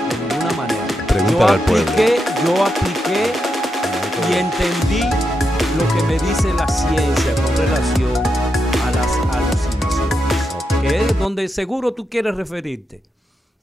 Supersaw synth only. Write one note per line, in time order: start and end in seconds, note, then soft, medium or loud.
0.11 0.25 C#4 medium
0.11 0.25 E4 medium
0.11 0.25 G#4 medium
0.11 0.25 E5 medium
0.40 0.62 C#4 medium
0.40 0.62 E4 medium
0.40 0.62 G#4 medium
0.40 0.62 E5 medium
0.70 0.87 C#4 medium
0.70 0.87 E4 medium
0.70 0.87 G#4 medium
0.70 0.87 G#5 medium
0.89 1.03 C#4 medium
0.89 1.03 E4 medium
0.89 1.03 G#4 medium
0.89 1.03 E5 medium
1.19 1.41 C#4 medium
1.19 1.41 E4 medium
1.19 1.41 G#4 medium
1.19 1.41 E5 medium
1.48 1.66 C#4 medium
1.48 1.66 D#4 medium
1.48 1.66 G#4 medium
1.48 1.66 A4 medium
1.48 1.66 G#5 medium
1.68 1.82 C#4 medium
1.68 1.82 D#4 medium
1.68 1.82 G#4 medium
1.68 1.82 A4 medium
1.68 1.82 D#5 medium
1.97 2.06 C#4 medium
1.97 2.06 D#4 medium
1.97 2.06 G#4 medium
1.97 2.06 A4 medium
1.97 2.06 D#5 medium
2.07 2.21 C#4 medium
2.07 2.21 D#4 medium
2.07 2.21 G#4 medium
2.07 2.21 A4 medium
2.07 2.21 D#5 medium
2.37 2.45 C#4 medium
2.37 2.45 D#4 medium
2.37 2.45 G#4 medium
2.37 2.45 A4 medium
2.37 2.45 D#5 medium
2.46 2.60 C#4 medium
2.46 2.60 D#4 medium
2.46 2.60 G#4 medium
2.46 2.60 A4 medium
2.46 2.60 D#5 medium
2.76 2.84 C#4 medium
2.76 2.84 D#4 medium
2.76 2.84 G#4 medium
2.76 2.84 A4 medium
2.76 2.84 D#5 medium
2.85 2.99 C#4 medium
2.85 2.99 D#4 medium
2.85 2.99 G#4 medium
2.85 2.99 A4 medium
2.85 2.99 D#5 medium
3.15 3.23 C#4 medium
3.15 3.23 E4 medium
3.15 3.23 G#4 medium
3.15 3.23 E5 medium
3.25 3.39 C#4 medium
3.25 3.38 E4 medium
3.25 3.38 G#4 medium
3.25 3.39 E5 medium
3.44 3.58 C#4 medium
3.44 3.58 E4 medium
3.44 3.58 G#4 medium
3.44 3.58 E5 medium
3.64 3.78 C#4 medium
3.64 3.78 E4 medium
3.64 3.78 G#4 medium
3.64 3.78 E5 medium
3.84 3.97 C#4 medium
3.84 3.97 E4 medium
3.84 3.97 G#4 medium
3.84 3.97 E5 medium
4.04 4.17 C#4 medium
4.04 4.17 E4 medium
4.04 4.17 G#4 medium
4.04 4.17 E5 medium
4.23 4.37 C#4 medium
4.23 4.37 E4 medium
4.23 4.37 G#4 medium
4.23 4.37 E5 medium
4.82 4.95 C#4 medium
4.82 4.95 E4 medium
4.82 4.95 G#4 medium
4.82 4.95 A4 medium
4.82 4.95 E5 medium
5.11 5.33 C#4 medium
5.11 5.33 E4 medium
5.11 5.33 G#4 medium
5.11 5.33 A4 medium
5.11 5.33 E5 medium
5.40 5.58 C#4 medium
5.40 5.58 E4 medium
5.40 5.58 G#4 medium
5.40 5.58 A4 medium
5.40 5.58 G#5 medium
5.60 5.74 C#4 medium
5.60 5.74 E4 medium
5.60 5.74 G#4 medium
5.60 5.74 A4 medium
5.60 5.74 F#5 medium
5.80 6.07 C#4 medium
5.80 6.07 E4 medium
5.80 6.07 G#4 medium
5.80 6.07 A4 medium
5.80 6.07 C#5 medium
6.09 6.36 C#4 loud
6.09 6.36 E4 medium
6.09 6.36 G#4 medium
6.09 6.36 B4 medium
6.09 6.36 F#5 loud
6.39 6.52 C#4 medium
6.39 6.52 E4 medium
6.39 6.52 G#4 medium
6.39 6.52 B4 medium
6.39 6.52 D#5 medium
6.68 6.90 C#4 medium
6.68 6.90 E4 medium
6.68 6.90 G#4 medium
6.68 6.90 B4 medium
6.68 6.90 D#5 medium
6.97 7.15 C#4 medium
6.97 7.15 E4 medium
6.97 7.15 G#4 medium
6.97 7.15 B4 medium
6.97 7.15 F#5 medium
7.17 7.31 C#4 medium
7.17 7.31 E4 medium
7.17 7.31 G#4 medium
7.17 7.31 B4 medium
7.17 7.31 E5 medium
7.37 7.64 C#4 medium
7.37 7.64 E4 medium
7.37 7.64 G#4 medium
7.37 7.64 B4 medium
7.37 7.64 C#5 medium
7.66 7.93 B3 medium
7.66 7.93 D#4 medium
7.66 7.93 F#4 medium
7.66 7.93 A4 medium
7.66 7.93 G#5 loud
7.95 8.09 B3 medium
7.95 8.09 D#4 medium
7.95 8.09 F#4 medium
7.95 8.09 A4 medium
7.95 8.09 D#5 medium
8.25 8.47 B3 medium
8.25 8.47 D#4 medium
8.25 8.47 F#4 medium
8.25 8.47 A4 medium
8.25 8.47 D#5 medium
8.54 8.71 B3 medium
8.54 8.72 D#4 medium
8.54 8.72 F#4 medium
8.54 8.71 A4 medium
8.54 8.71 G#5 medium
8.74 8.88 B3 medium
8.74 8.88 D#4 medium
8.74 8.88 F#4 medium
8.74 8.87 A4 medium
8.74 8.88 F#5 medium
8.93 9.21 B3 medium
8.93 9.21 D#4 medium
8.93 9.21 F#4 medium
8.93 9.21 A4 medium
8.93 9.21 C#5 medium
9.23 9.50 C#4 loud
9.23 9.50 E4 medium
9.23 9.50 G#4 medium
9.23 9.50 B4 medium
9.23 9.50 F#5 loud
9.52 9.66 C#4 medium
9.52 9.66 E4 medium
9.52 9.66 G#4 medium
9.52 9.66 B4 medium
9.52 9.66 D#5 medium
9.82 10.04 C#4 medium
9.82 10.03 E4 medium
9.82 10.04 G#4 medium
9.82 10.03 B4 medium
9.82 10.03 D#5 medium
10.11 10.28 C#4 medium
10.11 10.28 E4 medium
10.11 10.28 G#4 medium
10.11 10.28 B4 medium
10.11 10.28 F#5 medium
10.31 10.44 C#4 medium
10.31 10.44 E4 medium
10.31 10.44 G#4 medium
10.31 10.44 B4 medium
10.31 10.44 E5 medium
10.70 11.07 C#4 medium
10.70 11.07 E4 medium
10.70 11.07 G#4 medium
10.70 11.07 B4 medium
10.70 11.07 C#5 loud
11.09 11.23 C#4 medium
11.09 11.23 E4 medium
11.09 11.23 G#4 medium
11.09 11.23 A4 medium
11.09 11.23 E5 medium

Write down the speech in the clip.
de ninguna manera. Bueno, pregúntale yo al pueblo. apliqué, yo apliqué El método. y entendí lo que me dice la ciencia con relación a las alucinaciones. Ok. Que es donde seguro tú quieres referirte